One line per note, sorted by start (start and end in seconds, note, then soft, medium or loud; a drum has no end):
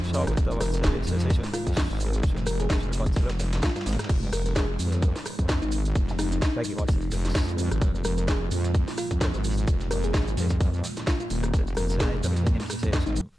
0.00 0.25 F2 loud
0.00 13.21 G#3 medium
0.00 4.05 C4 medium
0.00 4.08 D#4 medium
0.00 closed hi-hat soft
0.00 maracas soft
0.14 closed hi-hat medium
0.14 open hi-hat loud
0.14 maracas medium
0.27 0.36 G#1 loud
0.27 cross-stick medium
0.27 closed hi-hat medium
0.27 maracas soft
0.37 0.59 F1 medium
0.37 kick loud
0.37 closed hi-hat medium
0.37 maracas medium
0.51 maracas soft
0.60 1.05 F1 loud
0.60 0.69 A#4 medium
0.60 cross-stick medium
0.60 closed hi-hat medium
0.60 open hi-hat loud
0.60 maracas loud
0.74 0.80 A#4 medium
0.74 closed hi-hat soft
0.74 closed hi-hat medium
0.74 maracas soft
0.84 1.00 G#4 medium
0.84 kick loud
0.84 snare loud
0.84 closed hi-hat medium
0.84 maracas medium
1.07 1.41 F2 loud
1.07 closed hi-hat medium
1.07 open hi-hat loud
1.07 maracas medium
1.20 snare medium
1.20 closed hi-hat medium
1.20 maracas soft
1.30 kick loud
1.30 closed hi-hat medium
1.30 maracas medium
1.43 snare medium
1.43 snare soft
1.43 open hi-hat medium
1.43 maracas soft
1.53 1.70 F4 loud
1.53 cross-stick medium
1.53 closed hi-hat medium
1.53 open hi-hat loud
1.53 maracas medium
1.67 1.88 F2 loud
1.67 kick medium
1.67 closed hi-hat soft
1.67 closed hi-hat medium
1.67 maracas soft
1.77 kick loud
1.77 snare loud
1.77 closed hi-hat medium
1.77 maracas medium
1.90 2.22 G#1 medium
1.90 closed hi-hat soft
1.90 maracas soft
2.00 closed hi-hat medium
2.00 open hi-hat loud
2.00 maracas medium
2.13 closed hi-hat medium
2.13 maracas soft
2.23 2.68 F1 medium
2.23 kick loud
2.23 closed hi-hat medium
2.23 maracas soft
2.36 snare medium
2.36 maracas soft
2.46 2.57 A#4 medium
2.46 cross-stick medium
2.46 closed hi-hat medium
2.46 open hi-hat loud
2.46 maracas medium
2.60 2.93 G#4 medium
2.60 snare soft
2.60 closed hi-hat medium
2.60 maracas soft
2.70 3.15 F1 loud
2.70 kick loud
2.70 snare loud
2.70 closed hi-hat medium
2.70 maracas soft
2.83 maracas soft
2.93 open hi-hat loud
2.93 open hi-hat medium
2.93 maracas loud
3.06 kick medium
3.06 closed hi-hat medium
3.06 maracas soft
3.16 3.61 F1 loud
3.16 kick loud
3.16 snare loud
3.16 closed hi-hat medium
3.16 open hi-hat medium
3.16 maracas medium
3.29 snare loud
3.29 closed hi-hat medium
3.29 maracas soft
3.39 snare loud
3.39 closed hi-hat medium
3.39 open hi-hat loud
3.39 maracas medium
3.53 snare loud
3.53 snare soft
3.53 closed hi-hat medium
3.53 maracas soft
3.62 3.71 F4 medium
3.62 kick loud
3.62 snare medium
3.62 snare loud
3.62 closed hi-hat medium
3.62 maracas medium
3.69 snare medium
3.69 closed hi-hat medium
3.76 3.82 F4 medium
3.76 snare medium
3.76 closed hi-hat medium
3.76 maracas soft
3.81 snare medium
3.81 closed hi-hat medium
3.86 3.97 G#1 medium
3.86 snare medium
3.86 closed hi-hat medium
3.86 open hi-hat loud
3.86 maracas medium
3.93 snare medium
3.93 closed hi-hat medium
3.99 cross-stick medium
3.99 snare medium
3.99 closed hi-hat medium
3.99 maracas soft
4.04 snare medium
4.04 closed hi-hat medium
4.09 4.31 F1 medium
4.09 13.21 A#3 medium
4.09 11.52 F4 medium
4.09 kick loud
4.09 closed hi-hat medium
4.09 crash medium
4.09 maracas medium
4.22 maracas soft
4.33 4.78 F1 loud
4.33 4.41 A#4 medium
4.33 cross-stick medium
4.33 closed hi-hat medium
4.33 open hi-hat loud
4.33 maracas medium
4.45 4.52 A#4 medium
4.45 closed hi-hat soft
4.45 closed hi-hat medium
4.45 maracas soft
4.56 4.72 G#4 medium
4.56 kick loud
4.56 snare loud
4.56 closed hi-hat medium
4.56 maracas medium
4.79 5.13 F2 loud
4.79 closed hi-hat medium
4.79 open hi-hat loud
4.79 maracas loud
4.92 snare medium
4.92 closed hi-hat medium
4.92 maracas soft
5.02 kick loud
5.02 closed hi-hat medium
5.02 maracas medium
5.16 snare medium
5.16 snare soft
5.16 open hi-hat medium
5.16 maracas soft
5.26 cross-stick medium
5.26 closed hi-hat medium
5.26 open hi-hat loud
5.26 maracas loud
5.39 5.60 F2 loud
5.39 kick medium
5.39 closed hi-hat soft
5.39 closed hi-hat medium
5.39 maracas soft
5.49 kick loud
5.49 snare loud
5.49 closed hi-hat medium
5.49 maracas medium
5.62 5.94 G#1 medium
5.62 5.77 D#4 medium
5.62 closed hi-hat soft
5.62 maracas soft
5.72 closed hi-hat medium
5.72 open hi-hat loud
5.72 maracas medium
5.85 closed hi-hat medium
5.85 maracas soft
5.95 6.40 F1 medium
5.95 kick loud
5.95 closed hi-hat medium
5.95 maracas soft
6.09 snare medium
6.09 maracas soft
6.19 6.27 D#4 medium
6.19 cross-stick medium
6.19 closed hi-hat medium
6.19 open hi-hat loud
6.19 maracas medium
6.32 6.38 D#4 medium
6.32 snare soft
6.32 closed hi-hat medium
6.32 maracas soft
6.42 7.08 D#4 medium
6.42 kick loud
6.42 snare loud
6.42 closed hi-hat medium
6.42 maracas medium
6.64 open hi-hat medium
6.64 open hi-hat loud
6.64 maracas loud
6.78 kick medium
6.78 closed hi-hat medium
6.78 maracas soft
6.88 7.10 F1 loud
6.88 kick loud
6.88 closed hi-hat medium
6.88 open hi-hat medium
6.88 maracas medium
7.01 maracas soft
7.11 7.33 F1 medium
7.11 snare medium
7.11 closed hi-hat medium
7.11 open hi-hat loud
7.11 maracas medium
7.25 snare soft
7.25 closed hi-hat medium
7.25 maracas soft
7.35 7.69 F2 loud
7.35 kick loud
7.35 snare loud
7.35 closed hi-hat medium
7.35 maracas medium
7.48 closed hi-hat soft
7.48 maracas soft
7.58 closed hi-hat medium
7.58 open hi-hat loud
7.58 maracas medium
7.71 7.80 G#1 medium
7.71 cross-stick medium
7.71 closed hi-hat medium
7.71 maracas soft
7.81 8.03 F1 medium
7.81 kick loud
7.81 closed hi-hat medium
7.81 maracas medium
7.95 maracas soft
8.04 8.50 F1 loud
8.04 8.13 A#4 medium
8.04 cross-stick medium
8.04 closed hi-hat medium
8.04 open hi-hat loud
8.04 maracas medium
8.18 8.24 A#4 medium
8.18 closed hi-hat soft
8.18 closed hi-hat medium
8.18 maracas soft
8.28 8.45 G#4 loud
8.28 kick loud
8.28 snare loud
8.28 closed hi-hat medium
8.28 maracas medium
8.51 8.86 F2 loud
8.51 closed hi-hat medium
8.51 open hi-hat loud
8.51 maracas loud
8.64 snare medium
8.64 closed hi-hat medium
8.64 maracas soft
8.74 kick loud
8.74 closed hi-hat medium
8.74 maracas medium
8.88 snare medium
8.88 snare soft
8.88 open hi-hat medium
8.88 maracas soft
8.97 9.14 F4 loud
8.97 cross-stick medium
8.97 closed hi-hat medium
8.97 open hi-hat loud
8.97 maracas loud
9.11 9.32 F2 loud
9.11 kick medium
9.11 closed hi-hat soft
9.11 closed hi-hat medium
9.11 maracas soft
9.21 kick loud
9.21 snare loud
9.21 closed hi-hat medium
9.21 maracas medium
9.34 9.66 G#1 medium
9.34 closed hi-hat soft
9.34 maracas soft
9.44 closed hi-hat medium
9.44 open hi-hat loud
9.44 maracas loud
9.57 closed hi-hat medium
9.57 maracas soft
9.67 10.12 F1 medium
9.67 kick loud
9.67 closed hi-hat medium
9.67 closed hi-hat soft
9.67 maracas medium
9.80 snare medium
9.80 maracas soft
9.91 10.01 A#4 medium
9.91 cross-stick medium
9.91 closed hi-hat medium
9.91 open hi-hat loud
9.91 maracas loud
10.03 10.37 G#4 medium
10.03 snare soft
10.03 closed hi-hat medium
10.03 maracas soft
10.14 10.36 G#1 medium
10.14 kick loud
10.14 snare loud
10.14 closed hi-hat medium
10.14 maracas medium
10.27 maracas soft
10.37 10.82 F2 loud
10.37 open hi-hat medium
10.37 open hi-hat loud
10.37 maracas medium
10.50 kick medium
10.50 closed hi-hat medium
10.50 maracas soft
10.60 kick loud
10.60 closed hi-hat medium
10.60 open hi-hat medium
10.60 maracas medium
10.73 maracas soft
10.84 snare medium
10.84 closed hi-hat medium
10.84 open hi-hat loud
10.84 maracas loud
10.97 snare soft
10.97 closed hi-hat medium
10.97 maracas soft
11.07 11.15 F4 medium
11.07 kick loud
11.07 snare loud
11.07 closed hi-hat medium
11.07 maracas medium
11.20 11.27 F4 medium
11.20 closed hi-hat soft
11.20 maracas soft
11.30 11.52 D#1 loud
11.30 closed hi-hat medium
11.30 open hi-hat loud
11.30 maracas medium
11.43 cross-stick medium
11.43 closed hi-hat medium
11.43 maracas soft
11.54 11.75 F1 medium
11.54 13.21 A#4 medium
11.54 kick loud
11.54 closed hi-hat medium
11.54 closed hi-hat soft
11.54 maracas medium
11.67 maracas soft
11.77 12.22 F1 loud
11.77 11.85 A#4 medium
11.77 cross-stick medium
11.77 closed hi-hat medium
11.77 open hi-hat loud
11.77 maracas medium
11.90 11.96 A#4 medium
11.90 closed hi-hat soft
11.90 closed hi-hat medium
11.90 maracas soft
12.00 12.17 G#4 medium
12.00 kick loud
12.00 snare loud
12.00 closed hi-hat medium
12.00 maracas medium
12.23 12.58 F2 loud
12.23 closed hi-hat medium
12.23 open hi-hat loud
12.23 maracas loud
12.36 snare medium
12.36 closed hi-hat medium
12.36 maracas soft
12.46 kick loud
12.46 closed hi-hat medium
12.46 maracas soft
12.60 snare medium
12.60 snare soft
12.60 open hi-hat medium
12.60 maracas soft
12.70 cross-stick medium
12.70 closed hi-hat medium
12.70 open hi-hat loud
12.70 maracas medium
12.83 13.04 F2 medium
12.83 kick medium
12.83 closed hi-hat soft
12.83 closed hi-hat medium
12.83 maracas soft
12.93 kick loud
12.93 snare loud
12.93 closed hi-hat medium
12.93 maracas soft
13.06 13.21 G#1 medium
13.06 13.21 D#4 medium
13.06 closed hi-hat soft
13.06 maracas soft
13.16 closed hi-hat medium
13.16 open hi-hat loud
13.16 maracas medium